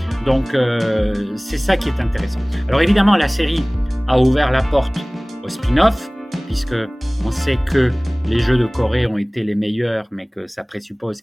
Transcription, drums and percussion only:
0.11 kick loud
0.11 closed hi-hat medium
0.31 snare soft
0.46 closed hi-hat medium
0.80 snare loud
0.80 closed hi-hat medium
0.98 kick medium
1.15 closed hi-hat medium
1.49 open hi-hat medium
1.69 snare soft
1.84 snare soft
1.84 closed hi-hat medium
2.02 kick medium
2.18 snare loud
2.18 closed hi-hat medium
2.38 snare soft
2.52 snare medium
2.52 closed hi-hat medium
2.72 snare soft
2.87 kick loud
2.87 closed hi-hat medium
3.21 closed hi-hat medium
3.56 snare loud
3.56 closed hi-hat medium
3.74 kick medium
3.91 closed hi-hat medium
4.25 closed hi-hat medium
4.60 kick medium
4.60 closed hi-hat medium
4.94 snare loud
4.94 closed hi-hat medium
5.14 snare soft
5.29 closed hi-hat medium
5.48 snare soft
5.63 kick loud
5.63 closed hi-hat medium
5.83 snare soft
5.97 closed hi-hat medium
6.32 snare loud
6.32 closed hi-hat medium
6.50 kick medium
6.67 closed hi-hat medium
7.01 open hi-hat medium
7.21 snare soft
7.36 snare soft
7.36 closed hi-hat medium
7.54 kick medium
7.70 snare loud
7.70 closed hi-hat medium
7.90 snare soft
8.05 snare medium
8.05 closed hi-hat medium
8.25 snare soft
8.39 kick loud
8.39 closed hi-hat medium
8.74 closed hi-hat medium

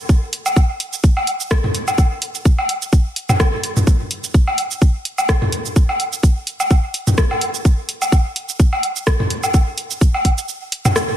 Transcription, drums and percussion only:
0.09 kick loud
0.09 shaker soft
0.33 closed hi-hat loud
0.46 closed hi-hat soft
0.46 low woodblock medium
0.46 shaker medium
0.56 kick loud
0.56 shaker soft
0.80 closed hi-hat medium
0.93 shaker medium
1.04 kick loud
1.04 shaker soft
1.17 low woodblock medium
1.27 closed hi-hat loud
1.40 shaker medium
1.51 kick loud
1.51 cross-stick loud
1.51 shaker soft
1.64 mid tom medium
1.75 closed hi-hat medium
1.88 low woodblock medium
1.88 shaker medium
1.98 kick loud
1.98 shaker soft
2.22 closed hi-hat medium
2.35 closed hi-hat soft
2.35 shaker soft
2.45 kick loud
2.45 shaker soft
2.58 low woodblock medium
2.69 closed hi-hat medium
2.82 closed hi-hat soft
2.82 shaker medium
2.93 kick loud
2.93 shaker soft
3.16 closed hi-hat loud
3.29 mid tom medium
3.29 low woodblock medium
3.29 shaker medium
3.40 kick loud
3.40 cross-stick loud
3.40 shaker soft
3.63 closed hi-hat medium
3.77 mid tom medium
3.77 shaker soft
3.87 kick loud
3.87 shaker soft
4.11 closed hi-hat medium
4.24 closed hi-hat soft
4.24 shaker medium
4.34 kick loud
4.34 shaker soft
4.47 low woodblock medium
4.58 closed hi-hat medium
4.71 shaker medium
4.82 kick loud
4.82 shaker soft
5.05 closed hi-hat medium
5.18 low woodblock medium
5.18 shaker medium
5.29 kick loud
5.29 cross-stick loud
5.29 shaker soft
5.42 mid tom medium
5.52 closed hi-hat medium
5.66 shaker medium
5.76 kick loud
5.76 shaker soft
5.89 low woodblock medium
6.00 closed hi-hat medium
6.13 closed hi-hat soft
6.13 shaker medium
6.23 kick loud
6.23 shaker soft
6.47 closed hi-hat medium
6.60 low woodblock medium
6.60 shaker medium
6.71 kick loud
6.71 shaker soft
6.94 closed hi-hat medium
7.07 mid tom medium
7.07 shaker medium
7.18 kick loud
7.18 cross-stick loud
7.18 shaker soft
7.31 low woodblock medium
7.41 closed hi-hat medium
7.55 shaker medium
7.65 kick loud
7.65 shaker soft
7.89 closed hi-hat medium
8.02 closed hi-hat soft
8.02 low woodblock medium
8.02 shaker medium
8.12 kick loud
8.12 shaker soft
8.36 closed hi-hat medium
8.49 shaker medium
8.60 kick loud
8.60 shaker soft
8.73 low woodblock medium
8.83 closed hi-hat medium
8.96 shaker medium
9.07 kick loud
9.07 cross-stick loud
9.07 shaker soft
9.20 mid tom medium
9.30 closed hi-hat medium
9.43 low woodblock medium
9.43 shaker medium
9.54 kick loud
9.54 shaker soft
9.78 closed hi-hat medium
9.91 closed hi-hat soft
9.91 shaker medium
10.01 kick loud
10.01 shaker soft
10.14 low woodblock medium
10.25 kick medium
10.25 closed hi-hat medium
10.38 closed hi-hat soft
10.38 shaker medium
10.49 shaker soft
10.72 closed hi-hat medium
10.85 mid tom medium
10.85 low woodblock medium
10.85 shaker medium
10.96 cross-stick loud
10.96 shaker soft

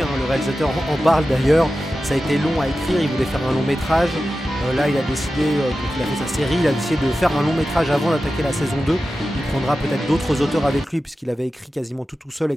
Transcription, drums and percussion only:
0.03 kick loud
0.03 crash medium
0.19 kick medium
0.19 crash medium
0.34 snare loud
0.34 crash loud
0.51 crash medium
0.66 kick loud
0.66 crash medium
0.82 kick medium
0.82 crash medium
0.98 snare loud
0.98 crash medium
1.13 kick loud
1.13 crash medium
1.30 crash medium
1.44 kick medium
1.44 crash medium
1.61 snare loud
1.61 crash medium
1.77 crash medium
1.92 kick loud
1.92 crash medium
2.08 kick medium
2.08 crash medium
2.24 snare loud
2.24 crash medium
2.40 crash medium
2.55 kick loud
2.55 crash medium
2.71 kick medium
2.71 crash medium
2.87 snare loud
2.87 crash medium
3.03 crash medium
3.18 kick loud
3.18 crash medium
3.34 kick medium
3.34 crash medium
3.50 snare loud
3.50 crash medium
3.66 crash medium
3.82 kick loud
3.82 crash medium
3.98 kick medium
3.98 crash medium
4.14 snare loud
4.14 crash medium
4.30 crash medium
4.45 kick loud
4.45 crash medium
4.61 kick medium
4.61 crash medium
4.76 snare loud
4.76 crash medium
4.93 crash medium
5.08 kick loud
5.08 crash medium
5.24 kick medium
5.24 crash medium
5.40 snare loud
5.40 crash loud
5.56 crash medium
5.71 kick loud
5.71 crash medium
5.87 kick medium
5.87 crash medium
6.03 snare loud
6.03 crash loud
6.19 crash medium
6.35 kick loud
6.35 crash medium
6.51 kick medium
6.51 crash medium
6.67 snare loud
6.67 crash loud
6.83 crash medium
6.98 kick loud
6.98 crash medium
7.14 kick medium
7.14 crash medium
7.29 snare loud
7.29 crash medium
7.45 crash medium
7.60 kick loud
7.60 crash medium
7.76 kick medium
7.76 crash medium
7.92 snare loud
7.92 crash medium
8.08 crash medium
8.24 kick loud
8.24 snare medium
8.39 high tom medium
8.55 mid tom loud
8.72 floor tom medium
8.87 kick loud
8.87 crash medium
9.03 kick medium
9.03 crash medium
9.19 snare loud
9.19 crash medium
9.35 kick medium
9.35 crash medium
9.51 kick loud
9.51 snare medium
9.85 snare loud
10.00 snare medium
10.15 kick loud
10.15 crash loud
10.47 snare loud
10.47 open hi-hat medium
10.63 kick medium
10.79 kick medium
10.79 open hi-hat medium

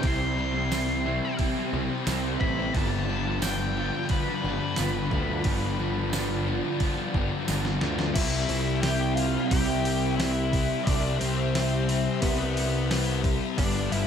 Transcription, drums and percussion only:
0.03 kick loud
0.03 open hi-hat medium
0.72 snare loud
0.72 open hi-hat medium
0.72 tambourine medium
1.39 kick loud
1.39 open hi-hat medium
2.07 snare loud
2.07 open hi-hat medium
2.07 tambourine loud
2.41 kick medium
2.75 kick loud
2.75 open hi-hat medium
3.42 snare loud
3.42 open hi-hat medium
3.42 tambourine loud
4.09 kick loud
4.09 open hi-hat medium
4.76 snare loud
4.76 open hi-hat medium
4.76 tambourine loud
5.11 kick medium
5.44 kick loud
5.44 open hi-hat medium
6.13 snare loud
6.13 open hi-hat medium
6.13 tambourine loud
6.80 kick loud
6.80 open hi-hat medium
7.14 kick medium
7.48 snare medium
7.48 open hi-hat medium
7.48 tambourine loud
7.65 snare medium
7.81 snare medium
7.99 snare medium
8.16 kick loud
8.16 open hi-hat medium
8.16 crash loud
8.49 open hi-hat medium
8.83 snare loud
8.83 open hi-hat medium
9.17 open hi-hat medium
9.51 kick loud
9.51 open hi-hat medium
9.85 open hi-hat medium
10.20 snare loud
10.20 open hi-hat medium
10.53 kick medium
10.53 open hi-hat medium
10.87 kick loud
10.87 open hi-hat loud
11.21 open hi-hat medium
11.55 snare loud
11.55 open hi-hat medium
11.89 open hi-hat medium
12.22 kick loud
12.22 open hi-hat medium
12.57 open hi-hat medium
12.91 snare loud
12.91 open hi-hat medium
13.24 kick loud
13.24 open hi-hat medium
13.58 kick loud
13.58 open hi-hat medium
13.92 open hi-hat medium

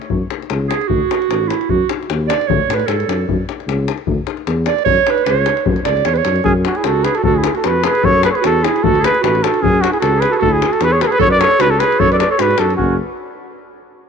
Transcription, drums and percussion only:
0.02 davul high soft
0.10 davul low medium
0.30 davul high medium
0.42 davul high soft
0.50 davul high medium
0.71 davul high medium
0.81 davul high soft
0.90 davul low medium
1.11 davul high medium
1.22 davul high soft
1.31 davul high medium
1.50 davul high medium
1.61 davul high soft
1.69 davul low medium
1.89 davul high medium
2.02 davul high soft
2.10 davul high medium
2.30 davul high medium
2.41 davul high soft
2.50 davul low loud
2.70 davul high medium
2.80 davul high soft
2.88 davul high medium
3.00 davul high soft
3.09 davul high medium
3.29 davul low medium
3.49 davul high medium
3.60 davul high soft
3.69 davul high medium
3.88 davul high medium
3.98 davul high soft
4.07 davul low medium
4.27 davul high medium
4.37 davul high soft
4.47 davul high medium
4.66 davul high medium
4.79 davul high soft
4.86 davul low loud
5.07 davul high medium
5.18 davul high soft
5.26 davul high medium
5.46 davul high medium
5.57 davul high soft
5.66 davul low loud
5.76 davul high soft
5.85 davul high medium
5.97 davul high soft
6.05 davul high medium
6.16 davul high soft
6.25 davul high medium
6.36 davul high soft
6.45 davul low loud
6.65 davul high medium
6.75 davul high soft
6.84 davul high medium
7.04 davul high medium
7.15 davul high soft
7.24 davul low loud
7.44 davul high medium
7.55 davul high soft
7.64 davul high medium
7.83 davul high medium
7.95 davul high soft
8.04 davul low loud
8.23 davul high medium
8.35 davul high soft
8.44 davul high medium
8.64 davul high medium
8.76 davul high soft
8.84 davul low loud
8.95 davul high soft
9.04 davul high medium
9.15 davul high soft
9.24 davul high medium
9.35 davul high soft
9.44 davul high medium
9.54 davul high soft
9.64 davul low loud
9.84 davul high medium
9.93 davul high soft
10.02 davul high medium
10.22 davul high medium
10.33 davul high soft
10.42 davul low medium
10.62 davul high medium
10.73 davul high soft
10.81 davul high medium
11.01 davul high medium
11.12 davul high soft
11.20 davul low loud
11.41 davul high medium
11.51 davul high soft
11.60 davul high medium
11.80 davul high medium
11.92 davul high soft
12.00 davul low loud
12.12 davul high soft
12.20 davul high medium
12.39 davul high medium
12.51 davul high soft
12.58 davul high medium
12.70 davul high soft
12.79 davul low medium

